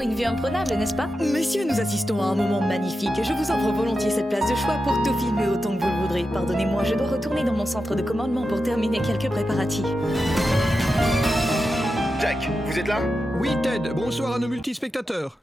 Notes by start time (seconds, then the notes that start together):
Already playing: G3 C4 A#4 G5
0.25 F2 F5
0.47 D#5
0.71 G#3 C4 G#4 F5
1.20 G#3 C4 G#4 C5
1.69 G#2 F5
2.17 G#3 C4 G#4
2.39 F5
2.61 G#3 C4 G#4 G#5
3.06 C2 G#5
3.27 G5
3.50 G#3 C4 G#4 G#5
3.96 G#3 C4 G#4 D#5
4.41 C#2 A#5
4.64 G#5
4.89 F3 A#3 G#4 A#5
5.37 F3 A#3 G#4 F5
5.82 C#2 G#5
6.31 E3 A#3 A#4
6.54 E5
6.79 D2 F3 A#3 G#4 D5
7.32 D#2 C5
7.91 D#3 G#3 G#4
8.43 D#2 D#3 A#3 G4 C5
8.71 A#4
8.97 G#1 C5
9.31 G#4
9.51 D#3 C4 G#4
9.84 A#4
10.02 D#3 C4 G#4
10.35 C5
10.51 A#1 C#5
10.88 D#5
10.98 D#3 A#3 G4 F5
11.12 C#5
11.24 D#5
11.37 F5
11.49 D#3 A#3 G4 D#5
11.72 F5
11.84 G#5
11.97 C2 G5
12.20 F5
12.45 D#3 G#3 G#4 D#5
12.96 C#2 F3 A#3 F4 C#5
13.34 A#4
13.46 D#3 A#3 D#4 C5
14.02 A#2 A#4
14.58 D#2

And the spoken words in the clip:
une vue imprenable, n'est-ce pas? Messieurs, nous assistons à un moment magnifique. Je vous offre volontiers cette place de choix pour tout filmer autant que vous le voudrez. Pardonnez-moi, je dois retourner dans mon centre de commandement pour terminer quelques préparatifs. Jack, vous êtes là? Oui, Ted, bonsoir à nos multispectateurs.